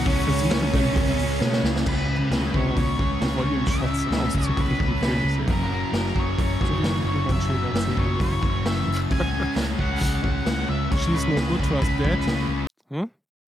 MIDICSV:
0, 0, Header, 1, 5, 480
1, 0, Start_track
1, 0, Key_signature, 4, "minor"
1, 0, Tempo, 452489
1, 64, Time_signature, 4, 2, 24, 8
1, 13442, End_track
2, 0, Start_track
2, 0, Title_t, "Lead electric guitar"
2, 0, Program_c, 0, 29
2, 73, Note_on_c, 0, 61, 83
2, 1699, Note_off_c, 0, 61, 0
2, 2004, Note_on_c, 0, 71, 75
2, 2716, Note_on_c, 0, 73, 70
2, 2729, Note_off_c, 0, 71, 0
2, 2938, Note_off_c, 0, 73, 0
2, 2950, Note_on_c, 0, 73, 84
2, 3665, Note_off_c, 0, 73, 0
2, 3677, Note_on_c, 0, 73, 74
2, 3907, Note_off_c, 0, 73, 0
2, 3911, Note_on_c, 0, 76, 89
2, 4579, Note_off_c, 0, 76, 0
2, 4647, Note_on_c, 0, 73, 76
2, 4876, Note_off_c, 0, 73, 0
2, 4885, Note_on_c, 0, 71, 85
2, 5342, Note_off_c, 0, 71, 0
2, 5355, Note_on_c, 0, 71, 77
2, 5679, Note_off_c, 0, 71, 0
2, 5842, Note_on_c, 0, 70, 83
2, 6569, Note_off_c, 0, 70, 0
2, 6571, Note_on_c, 0, 73, 78
2, 6796, Note_off_c, 0, 73, 0
2, 6809, Note_on_c, 0, 73, 84
2, 7506, Note_off_c, 0, 73, 0
2, 7519, Note_on_c, 0, 73, 86
2, 7753, Note_off_c, 0, 73, 0
2, 7765, Note_on_c, 0, 76, 88
2, 8472, Note_off_c, 0, 76, 0
2, 8476, Note_on_c, 0, 73, 79
2, 8705, Note_off_c, 0, 73, 0
2, 8718, Note_on_c, 0, 73, 96
2, 9192, Note_off_c, 0, 73, 0
2, 9196, Note_on_c, 0, 76, 80
2, 9521, Note_off_c, 0, 76, 0
2, 9674, Note_on_c, 0, 80, 82
2, 10112, Note_off_c, 0, 80, 0
2, 10401, Note_on_c, 0, 78, 92
2, 11343, Note_on_c, 0, 76, 88
2, 11378, Note_off_c, 0, 78, 0
2, 11579, Note_off_c, 0, 76, 0
2, 11584, Note_on_c, 0, 73, 77
2, 11821, Note_on_c, 0, 71, 75
2, 11828, Note_off_c, 0, 73, 0
2, 13219, Note_off_c, 0, 71, 0
2, 13442, End_track
3, 0, Start_track
3, 0, Title_t, "Distorted electric guitar"
3, 0, Program_c, 1, 30
3, 61, Note_on_c, 1, 49, 83
3, 78, Note_on_c, 1, 56, 101
3, 88, Note_on_c, 1, 61, 103
3, 518, Note_off_c, 1, 49, 0
3, 531, Note_on_c, 1, 49, 81
3, 535, Note_off_c, 1, 56, 0
3, 547, Note_on_c, 1, 56, 81
3, 548, Note_off_c, 1, 61, 0
3, 561, Note_on_c, 1, 61, 87
3, 764, Note_off_c, 1, 61, 0
3, 776, Note_on_c, 1, 61, 84
3, 798, Note_off_c, 1, 56, 0
3, 811, Note_on_c, 1, 56, 57
3, 992, Note_off_c, 1, 49, 0
3, 1005, Note_on_c, 1, 49, 90
3, 1012, Note_off_c, 1, 56, 0
3, 1025, Note_on_c, 1, 56, 97
3, 1027, Note_off_c, 1, 61, 0
3, 1040, Note_on_c, 1, 61, 95
3, 1475, Note_off_c, 1, 49, 0
3, 1487, Note_on_c, 1, 49, 74
3, 1494, Note_off_c, 1, 56, 0
3, 1507, Note_on_c, 1, 56, 82
3, 1509, Note_off_c, 1, 61, 0
3, 1522, Note_on_c, 1, 61, 82
3, 1954, Note_off_c, 1, 49, 0
3, 1966, Note_off_c, 1, 56, 0
3, 1966, Note_on_c, 1, 49, 84
3, 1974, Note_off_c, 1, 61, 0
3, 1980, Note_on_c, 1, 56, 93
3, 1995, Note_on_c, 1, 61, 94
3, 2206, Note_off_c, 1, 61, 0
3, 2210, Note_on_c, 1, 61, 65
3, 2236, Note_off_c, 1, 56, 0
3, 2240, Note_on_c, 1, 56, 60
3, 2441, Note_off_c, 1, 49, 0
3, 2446, Note_on_c, 1, 49, 64
3, 2461, Note_off_c, 1, 56, 0
3, 2466, Note_on_c, 1, 56, 70
3, 2474, Note_off_c, 1, 61, 0
3, 2478, Note_on_c, 1, 61, 75
3, 2684, Note_off_c, 1, 61, 0
3, 2688, Note_on_c, 1, 61, 62
3, 2715, Note_off_c, 1, 56, 0
3, 2719, Note_on_c, 1, 56, 58
3, 3156, Note_off_c, 1, 61, 0
3, 3160, Note_on_c, 1, 61, 62
3, 3180, Note_off_c, 1, 56, 0
3, 3192, Note_on_c, 1, 56, 55
3, 3399, Note_off_c, 1, 49, 0
3, 3403, Note_on_c, 1, 49, 66
3, 3407, Note_off_c, 1, 56, 0
3, 3420, Note_on_c, 1, 56, 69
3, 3429, Note_off_c, 1, 61, 0
3, 3433, Note_on_c, 1, 61, 78
3, 3870, Note_off_c, 1, 49, 0
3, 3883, Note_on_c, 1, 49, 84
3, 3891, Note_off_c, 1, 56, 0
3, 3903, Note_on_c, 1, 56, 92
3, 3913, Note_off_c, 1, 61, 0
3, 3917, Note_on_c, 1, 61, 92
3, 4126, Note_off_c, 1, 61, 0
3, 4130, Note_on_c, 1, 61, 72
3, 4147, Note_off_c, 1, 56, 0
3, 4160, Note_on_c, 1, 56, 63
3, 4359, Note_off_c, 1, 49, 0
3, 4372, Note_on_c, 1, 49, 69
3, 4376, Note_off_c, 1, 56, 0
3, 4389, Note_on_c, 1, 56, 72
3, 4399, Note_off_c, 1, 61, 0
3, 4403, Note_on_c, 1, 61, 89
3, 4599, Note_off_c, 1, 61, 0
3, 4603, Note_on_c, 1, 61, 63
3, 4625, Note_off_c, 1, 56, 0
3, 4638, Note_on_c, 1, 56, 60
3, 4852, Note_off_c, 1, 49, 0
3, 5077, Note_off_c, 1, 61, 0
3, 5081, Note_on_c, 1, 61, 56
3, 5095, Note_off_c, 1, 56, 0
3, 5108, Note_on_c, 1, 56, 57
3, 5318, Note_on_c, 1, 49, 78
3, 5325, Note_off_c, 1, 56, 0
3, 5338, Note_on_c, 1, 56, 73
3, 5344, Note_off_c, 1, 61, 0
3, 5349, Note_on_c, 1, 61, 72
3, 5791, Note_off_c, 1, 49, 0
3, 5799, Note_on_c, 1, 42, 82
3, 5801, Note_off_c, 1, 56, 0
3, 5818, Note_on_c, 1, 49, 101
3, 5834, Note_on_c, 1, 54, 98
3, 6032, Note_off_c, 1, 54, 0
3, 6037, Note_on_c, 1, 54, 71
3, 6058, Note_off_c, 1, 49, 0
3, 6071, Note_on_c, 1, 49, 55
3, 6268, Note_off_c, 1, 42, 0
3, 6272, Note_on_c, 1, 42, 72
3, 6282, Note_off_c, 1, 49, 0
3, 6295, Note_on_c, 1, 49, 76
3, 6306, Note_off_c, 1, 54, 0
3, 6311, Note_on_c, 1, 54, 83
3, 6516, Note_off_c, 1, 54, 0
3, 6520, Note_on_c, 1, 54, 64
3, 6537, Note_off_c, 1, 49, 0
3, 6550, Note_on_c, 1, 49, 55
3, 6997, Note_off_c, 1, 54, 0
3, 7009, Note_on_c, 1, 54, 64
3, 7029, Note_off_c, 1, 49, 0
3, 7041, Note_on_c, 1, 49, 56
3, 7237, Note_off_c, 1, 42, 0
3, 7241, Note_on_c, 1, 42, 71
3, 7243, Note_off_c, 1, 49, 0
3, 7255, Note_off_c, 1, 54, 0
3, 7256, Note_on_c, 1, 49, 69
3, 7268, Note_on_c, 1, 54, 78
3, 7707, Note_off_c, 1, 42, 0
3, 7720, Note_on_c, 1, 42, 90
3, 7725, Note_off_c, 1, 49, 0
3, 7738, Note_on_c, 1, 49, 93
3, 7741, Note_off_c, 1, 54, 0
3, 7754, Note_on_c, 1, 54, 105
3, 7952, Note_off_c, 1, 54, 0
3, 7965, Note_on_c, 1, 54, 73
3, 7985, Note_off_c, 1, 49, 0
3, 7998, Note_on_c, 1, 49, 58
3, 8182, Note_off_c, 1, 42, 0
3, 8195, Note_on_c, 1, 42, 79
3, 8203, Note_off_c, 1, 49, 0
3, 8215, Note_off_c, 1, 54, 0
3, 8216, Note_on_c, 1, 49, 76
3, 8228, Note_on_c, 1, 54, 86
3, 8425, Note_off_c, 1, 54, 0
3, 8438, Note_on_c, 1, 54, 73
3, 8458, Note_off_c, 1, 49, 0
3, 8471, Note_on_c, 1, 49, 56
3, 8685, Note_off_c, 1, 42, 0
3, 8916, Note_off_c, 1, 54, 0
3, 8929, Note_on_c, 1, 54, 64
3, 8951, Note_off_c, 1, 49, 0
3, 8964, Note_on_c, 1, 49, 52
3, 9061, Note_off_c, 1, 61, 0
3, 9177, Note_on_c, 1, 42, 62
3, 9179, Note_off_c, 1, 49, 0
3, 9191, Note_off_c, 1, 54, 0
3, 9192, Note_on_c, 1, 49, 70
3, 9204, Note_on_c, 1, 54, 66
3, 9642, Note_off_c, 1, 42, 0
3, 9642, Note_off_c, 1, 49, 0
3, 9655, Note_off_c, 1, 54, 0
3, 9655, Note_on_c, 1, 49, 83
3, 9674, Note_on_c, 1, 56, 87
3, 9686, Note_on_c, 1, 61, 95
3, 9894, Note_off_c, 1, 61, 0
3, 9898, Note_on_c, 1, 61, 71
3, 9926, Note_off_c, 1, 56, 0
3, 9930, Note_on_c, 1, 56, 54
3, 10138, Note_off_c, 1, 49, 0
3, 10143, Note_on_c, 1, 49, 63
3, 10160, Note_off_c, 1, 56, 0
3, 10164, Note_on_c, 1, 56, 73
3, 10176, Note_off_c, 1, 61, 0
3, 10180, Note_on_c, 1, 61, 75
3, 10374, Note_off_c, 1, 61, 0
3, 10378, Note_on_c, 1, 61, 70
3, 10413, Note_off_c, 1, 56, 0
3, 10417, Note_on_c, 1, 56, 55
3, 10846, Note_off_c, 1, 61, 0
3, 10850, Note_on_c, 1, 61, 67
3, 10874, Note_off_c, 1, 56, 0
3, 10887, Note_on_c, 1, 56, 57
3, 11085, Note_off_c, 1, 49, 0
3, 11089, Note_on_c, 1, 49, 58
3, 11092, Note_off_c, 1, 56, 0
3, 11105, Note_on_c, 1, 56, 69
3, 11118, Note_off_c, 1, 61, 0
3, 11122, Note_on_c, 1, 61, 76
3, 11554, Note_off_c, 1, 49, 0
3, 11567, Note_on_c, 1, 49, 86
3, 11577, Note_off_c, 1, 56, 0
3, 11590, Note_on_c, 1, 56, 92
3, 11600, Note_off_c, 1, 61, 0
3, 11605, Note_on_c, 1, 61, 89
3, 11813, Note_off_c, 1, 61, 0
3, 11818, Note_on_c, 1, 61, 63
3, 11841, Note_off_c, 1, 56, 0
3, 11853, Note_on_c, 1, 56, 56
3, 12049, Note_off_c, 1, 49, 0
3, 12062, Note_on_c, 1, 49, 73
3, 12067, Note_off_c, 1, 56, 0
3, 12080, Note_on_c, 1, 56, 75
3, 12089, Note_off_c, 1, 61, 0
3, 12093, Note_on_c, 1, 61, 68
3, 12297, Note_off_c, 1, 61, 0
3, 12301, Note_on_c, 1, 61, 75
3, 12319, Note_off_c, 1, 56, 0
3, 12331, Note_on_c, 1, 56, 55
3, 12541, Note_off_c, 1, 49, 0
3, 12766, Note_off_c, 1, 61, 0
3, 12778, Note_on_c, 1, 61, 72
3, 12797, Note_off_c, 1, 56, 0
3, 12810, Note_on_c, 1, 56, 49
3, 13017, Note_on_c, 1, 49, 74
3, 13024, Note_off_c, 1, 56, 0
3, 13034, Note_off_c, 1, 61, 0
3, 13036, Note_on_c, 1, 56, 66
3, 13046, Note_on_c, 1, 61, 75
3, 13442, Note_off_c, 1, 49, 0
3, 13442, Note_off_c, 1, 56, 0
3, 13442, Note_off_c, 1, 61, 0
3, 13442, End_track
4, 0, Start_track
4, 0, Title_t, "Picked electric bass"
4, 0, Program_c, 2, 34
4, 60, Note_on_c, 2, 37, 91
4, 265, Note_off_c, 2, 37, 0
4, 304, Note_on_c, 2, 37, 90
4, 507, Note_off_c, 2, 37, 0
4, 541, Note_on_c, 2, 37, 84
4, 744, Note_off_c, 2, 37, 0
4, 782, Note_on_c, 2, 35, 88
4, 985, Note_off_c, 2, 35, 0
4, 1019, Note_on_c, 2, 37, 91
4, 1223, Note_off_c, 2, 37, 0
4, 1262, Note_on_c, 2, 37, 84
4, 1464, Note_off_c, 2, 37, 0
4, 1497, Note_on_c, 2, 47, 93
4, 1700, Note_off_c, 2, 47, 0
4, 1728, Note_on_c, 2, 37, 92
4, 1935, Note_off_c, 2, 37, 0
4, 1974, Note_on_c, 2, 37, 79
4, 2347, Note_off_c, 2, 37, 0
4, 2444, Note_on_c, 2, 37, 78
4, 2634, Note_off_c, 2, 37, 0
4, 2696, Note_on_c, 2, 37, 76
4, 2881, Note_off_c, 2, 37, 0
4, 2933, Note_on_c, 2, 37, 82
4, 3119, Note_off_c, 2, 37, 0
4, 3171, Note_on_c, 2, 37, 73
4, 3358, Note_off_c, 2, 37, 0
4, 3403, Note_on_c, 2, 37, 79
4, 3593, Note_off_c, 2, 37, 0
4, 3637, Note_on_c, 2, 37, 84
4, 3830, Note_off_c, 2, 37, 0
4, 3892, Note_on_c, 2, 37, 77
4, 4265, Note_off_c, 2, 37, 0
4, 4354, Note_on_c, 2, 37, 82
4, 4548, Note_off_c, 2, 37, 0
4, 4610, Note_on_c, 2, 37, 72
4, 4798, Note_off_c, 2, 37, 0
4, 4846, Note_on_c, 2, 37, 80
4, 5035, Note_off_c, 2, 37, 0
4, 5091, Note_on_c, 2, 37, 75
4, 5278, Note_off_c, 2, 37, 0
4, 5315, Note_on_c, 2, 37, 91
4, 5508, Note_off_c, 2, 37, 0
4, 5554, Note_on_c, 2, 37, 82
4, 5748, Note_off_c, 2, 37, 0
4, 5808, Note_on_c, 2, 30, 75
4, 6183, Note_off_c, 2, 30, 0
4, 6288, Note_on_c, 2, 30, 92
4, 6477, Note_off_c, 2, 30, 0
4, 6533, Note_on_c, 2, 30, 77
4, 6719, Note_off_c, 2, 30, 0
4, 6775, Note_on_c, 2, 30, 80
4, 6961, Note_off_c, 2, 30, 0
4, 7012, Note_on_c, 2, 30, 73
4, 7199, Note_off_c, 2, 30, 0
4, 7233, Note_on_c, 2, 30, 84
4, 7427, Note_off_c, 2, 30, 0
4, 7475, Note_on_c, 2, 30, 95
4, 7669, Note_off_c, 2, 30, 0
4, 7733, Note_on_c, 2, 30, 86
4, 8107, Note_off_c, 2, 30, 0
4, 8196, Note_on_c, 2, 30, 78
4, 8390, Note_off_c, 2, 30, 0
4, 8457, Note_on_c, 2, 30, 71
4, 8642, Note_off_c, 2, 30, 0
4, 8700, Note_on_c, 2, 30, 79
4, 8884, Note_off_c, 2, 30, 0
4, 8938, Note_on_c, 2, 30, 74
4, 9123, Note_off_c, 2, 30, 0
4, 9162, Note_on_c, 2, 30, 93
4, 9354, Note_off_c, 2, 30, 0
4, 9407, Note_on_c, 2, 30, 89
4, 9597, Note_off_c, 2, 30, 0
4, 9667, Note_on_c, 2, 37, 72
4, 10036, Note_off_c, 2, 37, 0
4, 10140, Note_on_c, 2, 37, 81
4, 10325, Note_off_c, 2, 37, 0
4, 10385, Note_on_c, 2, 37, 79
4, 10568, Note_off_c, 2, 37, 0
4, 10617, Note_on_c, 2, 37, 80
4, 10803, Note_off_c, 2, 37, 0
4, 10858, Note_on_c, 2, 37, 71
4, 11044, Note_off_c, 2, 37, 0
4, 11098, Note_on_c, 2, 37, 80
4, 11284, Note_off_c, 2, 37, 0
4, 11338, Note_on_c, 2, 37, 89
4, 11525, Note_off_c, 2, 37, 0
4, 11584, Note_on_c, 2, 37, 82
4, 11955, Note_off_c, 2, 37, 0
4, 12053, Note_on_c, 2, 37, 93
4, 12242, Note_off_c, 2, 37, 0
4, 12297, Note_on_c, 2, 37, 72
4, 12484, Note_off_c, 2, 37, 0
4, 12537, Note_on_c, 2, 37, 87
4, 12724, Note_off_c, 2, 37, 0
4, 12777, Note_on_c, 2, 37, 69
4, 12964, Note_off_c, 2, 37, 0
4, 13001, Note_on_c, 2, 37, 86
4, 13195, Note_off_c, 2, 37, 0
4, 13238, Note_on_c, 2, 37, 91
4, 13433, Note_off_c, 2, 37, 0
4, 13442, End_track
5, 0, Start_track
5, 0, Title_t, "Drums"
5, 60, Note_on_c, 9, 46, 92
5, 65, Note_on_c, 9, 36, 118
5, 166, Note_off_c, 9, 46, 0
5, 171, Note_off_c, 9, 36, 0
5, 304, Note_on_c, 9, 46, 71
5, 410, Note_off_c, 9, 46, 0
5, 541, Note_on_c, 9, 38, 125
5, 541, Note_on_c, 9, 46, 88
5, 647, Note_off_c, 9, 38, 0
5, 647, Note_off_c, 9, 46, 0
5, 779, Note_on_c, 9, 46, 67
5, 781, Note_on_c, 9, 36, 79
5, 885, Note_off_c, 9, 46, 0
5, 887, Note_off_c, 9, 36, 0
5, 1020, Note_on_c, 9, 36, 115
5, 1022, Note_on_c, 9, 46, 85
5, 1126, Note_off_c, 9, 36, 0
5, 1128, Note_off_c, 9, 46, 0
5, 1260, Note_on_c, 9, 46, 62
5, 1366, Note_off_c, 9, 46, 0
5, 1497, Note_on_c, 9, 38, 64
5, 1603, Note_off_c, 9, 38, 0
5, 1620, Note_on_c, 9, 38, 73
5, 1726, Note_off_c, 9, 38, 0
5, 1746, Note_on_c, 9, 38, 90
5, 1853, Note_off_c, 9, 38, 0
5, 1866, Note_on_c, 9, 38, 96
5, 1972, Note_off_c, 9, 38, 0
5, 1977, Note_on_c, 9, 36, 110
5, 1978, Note_on_c, 9, 49, 93
5, 2083, Note_off_c, 9, 36, 0
5, 2084, Note_off_c, 9, 49, 0
5, 2457, Note_on_c, 9, 38, 103
5, 2457, Note_on_c, 9, 46, 52
5, 2563, Note_off_c, 9, 38, 0
5, 2563, Note_off_c, 9, 46, 0
5, 2698, Note_on_c, 9, 36, 70
5, 2804, Note_off_c, 9, 36, 0
5, 2936, Note_on_c, 9, 36, 99
5, 2937, Note_on_c, 9, 46, 47
5, 3042, Note_off_c, 9, 36, 0
5, 3043, Note_off_c, 9, 46, 0
5, 3175, Note_on_c, 9, 36, 83
5, 3281, Note_off_c, 9, 36, 0
5, 3411, Note_on_c, 9, 38, 102
5, 3411, Note_on_c, 9, 46, 53
5, 3517, Note_off_c, 9, 38, 0
5, 3517, Note_off_c, 9, 46, 0
5, 3892, Note_on_c, 9, 46, 52
5, 3893, Note_on_c, 9, 36, 97
5, 3998, Note_off_c, 9, 46, 0
5, 3999, Note_off_c, 9, 36, 0
5, 4373, Note_on_c, 9, 38, 98
5, 4373, Note_on_c, 9, 46, 43
5, 4479, Note_off_c, 9, 38, 0
5, 4479, Note_off_c, 9, 46, 0
5, 4612, Note_on_c, 9, 36, 65
5, 4719, Note_off_c, 9, 36, 0
5, 4850, Note_on_c, 9, 46, 49
5, 4851, Note_on_c, 9, 36, 102
5, 4956, Note_off_c, 9, 46, 0
5, 4958, Note_off_c, 9, 36, 0
5, 5093, Note_on_c, 9, 36, 88
5, 5199, Note_off_c, 9, 36, 0
5, 5332, Note_on_c, 9, 38, 107
5, 5332, Note_on_c, 9, 46, 45
5, 5438, Note_off_c, 9, 38, 0
5, 5438, Note_off_c, 9, 46, 0
5, 5807, Note_on_c, 9, 46, 44
5, 5810, Note_on_c, 9, 36, 103
5, 5913, Note_off_c, 9, 46, 0
5, 5916, Note_off_c, 9, 36, 0
5, 6297, Note_on_c, 9, 38, 98
5, 6297, Note_on_c, 9, 46, 47
5, 6403, Note_off_c, 9, 38, 0
5, 6403, Note_off_c, 9, 46, 0
5, 6532, Note_on_c, 9, 36, 69
5, 6638, Note_off_c, 9, 36, 0
5, 6774, Note_on_c, 9, 36, 109
5, 6775, Note_on_c, 9, 46, 49
5, 6880, Note_off_c, 9, 36, 0
5, 6881, Note_off_c, 9, 46, 0
5, 7012, Note_on_c, 9, 36, 78
5, 7118, Note_off_c, 9, 36, 0
5, 7256, Note_on_c, 9, 38, 102
5, 7256, Note_on_c, 9, 46, 52
5, 7362, Note_off_c, 9, 38, 0
5, 7362, Note_off_c, 9, 46, 0
5, 7735, Note_on_c, 9, 36, 94
5, 7738, Note_on_c, 9, 46, 48
5, 7841, Note_off_c, 9, 36, 0
5, 7844, Note_off_c, 9, 46, 0
5, 8225, Note_on_c, 9, 38, 93
5, 8225, Note_on_c, 9, 46, 54
5, 8331, Note_off_c, 9, 38, 0
5, 8331, Note_off_c, 9, 46, 0
5, 8458, Note_on_c, 9, 36, 67
5, 8564, Note_off_c, 9, 36, 0
5, 8699, Note_on_c, 9, 36, 97
5, 8705, Note_on_c, 9, 46, 51
5, 8805, Note_off_c, 9, 36, 0
5, 8811, Note_off_c, 9, 46, 0
5, 8939, Note_on_c, 9, 36, 80
5, 9046, Note_off_c, 9, 36, 0
5, 9184, Note_on_c, 9, 38, 108
5, 9184, Note_on_c, 9, 46, 49
5, 9290, Note_off_c, 9, 38, 0
5, 9290, Note_off_c, 9, 46, 0
5, 9663, Note_on_c, 9, 36, 98
5, 9665, Note_on_c, 9, 46, 47
5, 9769, Note_off_c, 9, 36, 0
5, 9771, Note_off_c, 9, 46, 0
5, 10146, Note_on_c, 9, 38, 112
5, 10146, Note_on_c, 9, 46, 46
5, 10252, Note_off_c, 9, 38, 0
5, 10252, Note_off_c, 9, 46, 0
5, 10386, Note_on_c, 9, 36, 64
5, 10492, Note_off_c, 9, 36, 0
5, 10624, Note_on_c, 9, 36, 110
5, 10625, Note_on_c, 9, 46, 45
5, 10730, Note_off_c, 9, 36, 0
5, 10731, Note_off_c, 9, 46, 0
5, 10862, Note_on_c, 9, 36, 88
5, 10968, Note_off_c, 9, 36, 0
5, 11099, Note_on_c, 9, 38, 97
5, 11099, Note_on_c, 9, 46, 49
5, 11205, Note_off_c, 9, 38, 0
5, 11205, Note_off_c, 9, 46, 0
5, 11580, Note_on_c, 9, 46, 50
5, 11581, Note_on_c, 9, 36, 100
5, 11687, Note_off_c, 9, 36, 0
5, 11687, Note_off_c, 9, 46, 0
5, 12061, Note_on_c, 9, 38, 112
5, 12061, Note_on_c, 9, 46, 52
5, 12167, Note_off_c, 9, 38, 0
5, 12167, Note_off_c, 9, 46, 0
5, 12300, Note_on_c, 9, 36, 62
5, 12406, Note_off_c, 9, 36, 0
5, 12533, Note_on_c, 9, 46, 51
5, 12538, Note_on_c, 9, 36, 114
5, 12639, Note_off_c, 9, 46, 0
5, 12644, Note_off_c, 9, 36, 0
5, 12778, Note_on_c, 9, 36, 84
5, 12884, Note_off_c, 9, 36, 0
5, 13021, Note_on_c, 9, 38, 91
5, 13021, Note_on_c, 9, 46, 43
5, 13127, Note_off_c, 9, 38, 0
5, 13127, Note_off_c, 9, 46, 0
5, 13442, End_track
0, 0, End_of_file